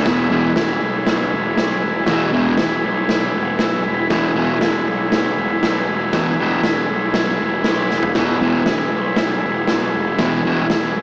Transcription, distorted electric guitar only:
0.06 0.26 E2 loud
0.06 0.26 B2 loud
0.06 0.27 E3 loud
0.30 0.51 E2 medium
0.30 0.51 B2 loud
0.30 0.52 E3 loud
2.09 2.28 E2 medium
2.09 2.29 B2 medium
2.09 2.30 E3 loud
2.33 2.53 E2 loud
2.33 2.54 B2 loud
2.33 2.54 E3 loud
4.10 4.30 E2 medium
4.10 4.31 B2 loud
4.10 4.31 E3 loud
4.36 4.56 E2 medium
4.36 4.56 B2 medium
4.36 4.57 E3 medium
6.14 6.33 E2 loud
6.14 6.34 B2 loud
6.14 6.34 E3 loud
6.40 6.59 E2 medium
6.40 6.59 B2 medium
6.40 6.60 E3 loud
8.18 8.37 E2 medium
8.18 8.37 B2 loud
8.18 8.38 E3 loud
8.41 8.62 E2 medium
8.41 8.62 B2 loud
8.41 8.62 E3 loud
10.19 10.40 E2 medium
10.19 10.40 B2 loud
10.19 10.41 E3 loud
10.45 10.65 E2 medium
10.45 10.66 B2 loud
10.45 10.66 E3 loud

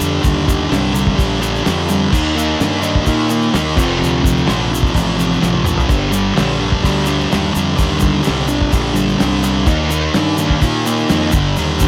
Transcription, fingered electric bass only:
0.01 0.22 F2 loud
0.25 0.66 D#2 medium
0.72 1.13 C2 medium
1.19 1.60 A#1 loud
1.67 2.08 F2 medium
2.13 2.54 D#2 medium
2.60 3.01 G2 medium
3.07 3.48 A#2 loud
3.55 3.80 D#2 medium
3.78 3.99 F1 loud
4.02 4.43 D2 loud
4.49 4.90 A#1 medium
4.95 5.36 A1 loud
5.43 5.84 A#1 loud
5.90 6.31 G1 medium
6.39 6.79 A#1 medium
6.84 7.26 D2 medium
7.34 7.54 D#2 medium
7.56 7.76 F2 loud
7.79 8.20 D#2 loud
8.29 8.69 C2 medium
8.74 9.15 A#1 loud
9.22 9.67 C2 medium
9.67 10.08 D#2 loud
10.14 10.56 G2 medium
10.63 11.04 A#2 loud
11.11 11.31 F2 medium
11.34 11.54 G1 medium
11.59 11.88 D#2 loud

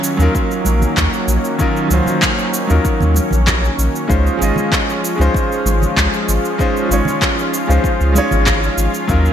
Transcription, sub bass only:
0.19 0.28 D#2 loud
0.65 0.85 A#1 medium
0.97 1.07 D#2 medium
1.27 1.38 A#1 medium
1.90 2.01 C#2 medium
2.70 2.79 D#2 loud
3.01 3.20 D#2 medium
3.32 3.69 A#1 medium
3.78 3.88 A#1 medium
4.09 4.29 C#2 medium
4.41 4.51 G#1 medium
5.19 5.29 C#2 loud
5.65 5.85 G#1 medium
5.97 6.07 C#2 medium
6.28 6.38 G#1 medium
6.90 7.01 G#1 medium
7.69 7.78 C#2 loud
8.00 8.19 C#2 loud
8.32 8.69 G#1 medium
8.77 8.88 G#1 medium
9.09 9.29 D#2 loud

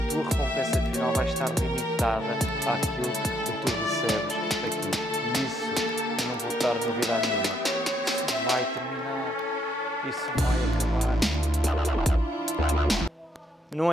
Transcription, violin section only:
0.00 0.23 A#4 medium
0.31 0.86 E5 loud
0.94 1.49 C#5 loud
1.57 2.12 A#4 loud
2.20 2.96 A4 loud
3.04 3.59 A4 loud
3.67 4.22 D5 loud
4.30 4.85 A4 loud
4.93 5.47 A4 loud
5.56 6.31 A4 loud
6.39 6.94 A#4 loud
7.02 7.57 E5 loud
7.65 8.20 C#5 loud
8.28 8.70 E5 loud

